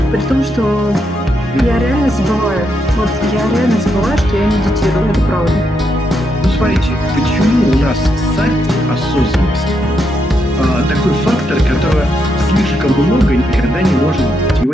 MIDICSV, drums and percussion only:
0, 0, Header, 1, 2, 480
1, 0, Start_track
1, 0, Tempo, 645161
1, 1188, Time_signature, 4, 2, 24, 8
1, 10888, End_track
2, 0, Start_track
2, 0, Title_t, "Drums"
2, 228, Note_on_c, 9, 43, 57
2, 302, Note_off_c, 9, 43, 0
2, 706, Note_on_c, 9, 38, 110
2, 781, Note_off_c, 9, 38, 0
2, 948, Note_on_c, 9, 36, 76
2, 1022, Note_off_c, 9, 36, 0
2, 1183, Note_on_c, 9, 43, 97
2, 1187, Note_on_c, 9, 36, 102
2, 1257, Note_off_c, 9, 43, 0
2, 1261, Note_off_c, 9, 36, 0
2, 1547, Note_on_c, 9, 43, 53
2, 1621, Note_off_c, 9, 43, 0
2, 1669, Note_on_c, 9, 38, 91
2, 1744, Note_off_c, 9, 38, 0
2, 1908, Note_on_c, 9, 43, 55
2, 1982, Note_off_c, 9, 43, 0
2, 2148, Note_on_c, 9, 36, 75
2, 2149, Note_on_c, 9, 38, 51
2, 2222, Note_off_c, 9, 36, 0
2, 2224, Note_off_c, 9, 38, 0
2, 2271, Note_on_c, 9, 38, 45
2, 2345, Note_off_c, 9, 38, 0
2, 2392, Note_on_c, 9, 38, 63
2, 2466, Note_off_c, 9, 38, 0
2, 2509, Note_on_c, 9, 38, 54
2, 2584, Note_off_c, 9, 38, 0
2, 2630, Note_on_c, 9, 38, 75
2, 2705, Note_off_c, 9, 38, 0
2, 2747, Note_on_c, 9, 38, 61
2, 2821, Note_off_c, 9, 38, 0
2, 2869, Note_on_c, 9, 38, 80
2, 2944, Note_off_c, 9, 38, 0
2, 2989, Note_on_c, 9, 38, 74
2, 3064, Note_off_c, 9, 38, 0
2, 3109, Note_on_c, 9, 36, 113
2, 3110, Note_on_c, 9, 43, 116
2, 3110, Note_on_c, 9, 49, 89
2, 3184, Note_off_c, 9, 36, 0
2, 3185, Note_off_c, 9, 43, 0
2, 3185, Note_off_c, 9, 49, 0
2, 3354, Note_on_c, 9, 54, 66
2, 3428, Note_off_c, 9, 54, 0
2, 3470, Note_on_c, 9, 43, 64
2, 3544, Note_off_c, 9, 43, 0
2, 3587, Note_on_c, 9, 54, 77
2, 3588, Note_on_c, 9, 38, 106
2, 3662, Note_off_c, 9, 54, 0
2, 3663, Note_off_c, 9, 38, 0
2, 3825, Note_on_c, 9, 43, 65
2, 3825, Note_on_c, 9, 54, 56
2, 3828, Note_on_c, 9, 36, 89
2, 3900, Note_off_c, 9, 43, 0
2, 3900, Note_off_c, 9, 54, 0
2, 3903, Note_off_c, 9, 36, 0
2, 4070, Note_on_c, 9, 43, 70
2, 4070, Note_on_c, 9, 54, 60
2, 4145, Note_off_c, 9, 43, 0
2, 4145, Note_off_c, 9, 54, 0
2, 4309, Note_on_c, 9, 54, 64
2, 4383, Note_off_c, 9, 54, 0
2, 4546, Note_on_c, 9, 38, 120
2, 4547, Note_on_c, 9, 54, 89
2, 4620, Note_off_c, 9, 38, 0
2, 4621, Note_off_c, 9, 54, 0
2, 4791, Note_on_c, 9, 36, 86
2, 4792, Note_on_c, 9, 54, 69
2, 4866, Note_off_c, 9, 36, 0
2, 4867, Note_off_c, 9, 54, 0
2, 4911, Note_on_c, 9, 43, 65
2, 4986, Note_off_c, 9, 43, 0
2, 5030, Note_on_c, 9, 43, 115
2, 5031, Note_on_c, 9, 36, 121
2, 5105, Note_off_c, 9, 36, 0
2, 5105, Note_off_c, 9, 43, 0
2, 5275, Note_on_c, 9, 54, 62
2, 5349, Note_off_c, 9, 54, 0
2, 5393, Note_on_c, 9, 43, 63
2, 5467, Note_off_c, 9, 43, 0
2, 5514, Note_on_c, 9, 38, 105
2, 5514, Note_on_c, 9, 54, 81
2, 5588, Note_off_c, 9, 54, 0
2, 5589, Note_off_c, 9, 38, 0
2, 5752, Note_on_c, 9, 36, 90
2, 5752, Note_on_c, 9, 43, 61
2, 5752, Note_on_c, 9, 54, 63
2, 5826, Note_off_c, 9, 43, 0
2, 5826, Note_off_c, 9, 54, 0
2, 5827, Note_off_c, 9, 36, 0
2, 5991, Note_on_c, 9, 36, 82
2, 5993, Note_on_c, 9, 43, 63
2, 5993, Note_on_c, 9, 54, 67
2, 6065, Note_off_c, 9, 36, 0
2, 6067, Note_off_c, 9, 43, 0
2, 6067, Note_off_c, 9, 54, 0
2, 6231, Note_on_c, 9, 54, 66
2, 6305, Note_off_c, 9, 54, 0
2, 6468, Note_on_c, 9, 38, 120
2, 6468, Note_on_c, 9, 54, 97
2, 6542, Note_off_c, 9, 38, 0
2, 6543, Note_off_c, 9, 54, 0
2, 6708, Note_on_c, 9, 54, 65
2, 6783, Note_off_c, 9, 54, 0
2, 6828, Note_on_c, 9, 43, 70
2, 6902, Note_off_c, 9, 43, 0
2, 6948, Note_on_c, 9, 43, 113
2, 6950, Note_on_c, 9, 36, 124
2, 7022, Note_off_c, 9, 43, 0
2, 7025, Note_off_c, 9, 36, 0
2, 7191, Note_on_c, 9, 54, 65
2, 7265, Note_off_c, 9, 54, 0
2, 7311, Note_on_c, 9, 43, 61
2, 7386, Note_off_c, 9, 43, 0
2, 7426, Note_on_c, 9, 54, 77
2, 7427, Note_on_c, 9, 38, 105
2, 7501, Note_off_c, 9, 54, 0
2, 7502, Note_off_c, 9, 38, 0
2, 7665, Note_on_c, 9, 43, 58
2, 7665, Note_on_c, 9, 54, 59
2, 7669, Note_on_c, 9, 36, 88
2, 7740, Note_off_c, 9, 43, 0
2, 7740, Note_off_c, 9, 54, 0
2, 7743, Note_off_c, 9, 36, 0
2, 7909, Note_on_c, 9, 43, 70
2, 7909, Note_on_c, 9, 54, 66
2, 7984, Note_off_c, 9, 43, 0
2, 7984, Note_off_c, 9, 54, 0
2, 8147, Note_on_c, 9, 54, 63
2, 8221, Note_off_c, 9, 54, 0
2, 8387, Note_on_c, 9, 38, 116
2, 8387, Note_on_c, 9, 54, 92
2, 8461, Note_off_c, 9, 38, 0
2, 8462, Note_off_c, 9, 54, 0
2, 8624, Note_on_c, 9, 54, 67
2, 8629, Note_on_c, 9, 36, 81
2, 8699, Note_off_c, 9, 54, 0
2, 8703, Note_off_c, 9, 36, 0
2, 8747, Note_on_c, 9, 43, 66
2, 8822, Note_off_c, 9, 43, 0
2, 8867, Note_on_c, 9, 43, 115
2, 8868, Note_on_c, 9, 36, 119
2, 8941, Note_off_c, 9, 43, 0
2, 8943, Note_off_c, 9, 36, 0
2, 9109, Note_on_c, 9, 54, 61
2, 9184, Note_off_c, 9, 54, 0
2, 9226, Note_on_c, 9, 43, 66
2, 9301, Note_off_c, 9, 43, 0
2, 9346, Note_on_c, 9, 54, 83
2, 9347, Note_on_c, 9, 38, 97
2, 9420, Note_off_c, 9, 54, 0
2, 9421, Note_off_c, 9, 38, 0
2, 9585, Note_on_c, 9, 43, 59
2, 9585, Note_on_c, 9, 54, 63
2, 9660, Note_off_c, 9, 43, 0
2, 9660, Note_off_c, 9, 54, 0
2, 9827, Note_on_c, 9, 36, 78
2, 9831, Note_on_c, 9, 43, 61
2, 9831, Note_on_c, 9, 54, 66
2, 9902, Note_off_c, 9, 36, 0
2, 9905, Note_off_c, 9, 43, 0
2, 9905, Note_off_c, 9, 54, 0
2, 10066, Note_on_c, 9, 54, 68
2, 10068, Note_on_c, 9, 36, 80
2, 10140, Note_off_c, 9, 54, 0
2, 10142, Note_off_c, 9, 36, 0
2, 10303, Note_on_c, 9, 38, 122
2, 10304, Note_on_c, 9, 54, 96
2, 10377, Note_off_c, 9, 38, 0
2, 10378, Note_off_c, 9, 54, 0
2, 10549, Note_on_c, 9, 54, 65
2, 10623, Note_off_c, 9, 54, 0
2, 10784, Note_on_c, 9, 43, 116
2, 10787, Note_on_c, 9, 36, 115
2, 10859, Note_off_c, 9, 43, 0
2, 10861, Note_off_c, 9, 36, 0
2, 10888, End_track
0, 0, End_of_file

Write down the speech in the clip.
при том, что я реально забываю. Вот я реально забываю, что я медитирую. Это правда. Ну, смотрите, почему у нас сатти, осознанность, э, такой фактор, которого слишком много никогда не может быть. Его